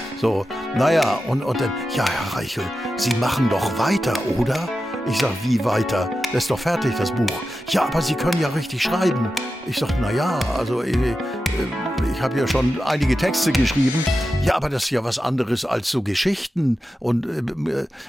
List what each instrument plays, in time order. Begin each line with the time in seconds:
Already playing: downlifter
0.12 clean electric guitar C#4
0.24 clean electric guitar C#4
0.50 analog polysynth A3 C#4 F#4, muted clean electric guitar stroke
0.76 clean electric guitar B3
0.90 clean electric guitar A3
1.02 clean electric guitar B3, finger snap
1.28 muted clean electric guitar stroke
1.42 clean electric guitar C#4
1.54 analog polysynth B3 C#4 F4, clean electric guitar C#4
1.81 muted clean electric guitar stroke
1.94 clean electric guitar B3
2.07 finger snap, muted clean electric guitar stroke
2.21 clean electric guitar C#4
2.33 clean electric guitar C#4
2.59 analog polysynth B3 C#4 F4, muted clean electric guitar stroke
2.85 clean electric guitar B3
2.99 clean electric guitar G#3
3.11 finger snap
3.25 clean electric guitar C#4
3.37 analog polysynth A3 C#4 E4, muted clean electric guitar stroke
3.51 clean electric guitar E4
3.63 clean electric guitar A3
3.89 muted clean electric guitar stroke
4.03 clean electric guitar B3
4.15 finger snap, muted clean electric guitar stroke
4.29 clean electric guitar C#4
4.42 clean electric guitar C#4
4.55 finger snap
4.67 analog polysynth A3 C#4 E4, muted clean electric guitar stroke
4.94 clean electric guitar B3
5.07 clean electric guitar A3
5.20 clean electric guitar B3, finger snap
5.46 muted clean electric guitar stroke
5.60 clean electric guitar C#4
5.72 analog polysynth A3 C#4 F#4, clean electric guitar F#4
5.98 muted clean electric guitar stroke
6.12 clean electric guitar B3
6.24 finger snap, muted clean electric guitar stroke
6.38 clean electric guitar C#4
6.50 clean electric guitar C#4
6.76 analog polysynth A3 C#4 F#4, muted clean electric guitar stroke
7.02 clean electric guitar B3
7.16 clean electric guitar A3
7.28 finger snap
7.42 clean electric guitar C#4
7.55 muted clean electric guitar stroke
7.68 clean electric guitar E4
7.80 analog polysynth A3 C#4 F#4, clean electric guitar F#4
8.07 muted clean electric guitar stroke
8.20 clean electric guitar B3
8.33 finger snap, muted clean electric guitar stroke
8.47 clean electric guitar C#4
8.59 clean electric guitar C#4
8.85 analog polysynth A3 C#4 F#4, muted clean electric guitar stroke
9.11 clean electric guitar B3
9.25 clean electric guitar A3
9.37 clean electric guitar B3, finger snap
9.63 muted clean electric guitar stroke
9.77 clean electric guitar C#4
9.89 analog polysynth B3 C#4 F4, clean electric guitar C#4, kick
10.15 muted clean electric guitar stroke
10.29 clean electric guitar B3
10.41 finger snap, muted clean electric guitar stroke, kick
10.55 clean electric guitar C#4
10.68 clean electric guitar C#4
10.93 analog polysynth B3 C#4 F4, muted clean electric guitar stroke, kick
11.20 clean electric guitar B3
11.33 clean electric guitar G#3
11.46 finger snap, kick
11.60 clean electric guitar C#4
11.71 analog polysynth A3 C#4 E4, muted clean electric guitar stroke
11.86 clean electric guitar E4
11.98 clean electric guitar A3, kick
12.24 muted clean electric guitar stroke
12.38 clean electric guitar B3
12.50 finger snap, muted clean electric guitar stroke, kick
12.64 clean electric guitar C#4
12.76 clean electric guitar C#4
12.90 finger snap
13.02 analog polysynth G#3 D4 E4, muted clean electric guitar stroke, kick, reverse cymbal
13.29 clean electric guitar B3
13.42 clean electric guitar G#3
13.55 clean electric guitar B3, finger snap, kick
13.81 muted clean electric guitar stroke
13.95 clean electric guitar C#4
14.07 analog synth pad C#3 A3 F#4, analog polysynth A3 C#4 F#4, synth pluck E5, kick, crash, impact
14.21 closed hi-hat
14.33 fingered electric bass F#1
14.46 analog polysynth A3 C#4 F#4, closed hi-hat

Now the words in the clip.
So, naja, und, und dann, ja, Herr Reichel, Sie machen doch weiter, oder? Ich sag, wie weiter? Das ist doch fertig, das Buch. Ja, aber Sie können ja richtig schreiben. Ich sag, na ja, also äh, ich, ich habe ja schon einige Texte geschrieben. Ja, aber das ist ja was anderes als so Geschichten und äh,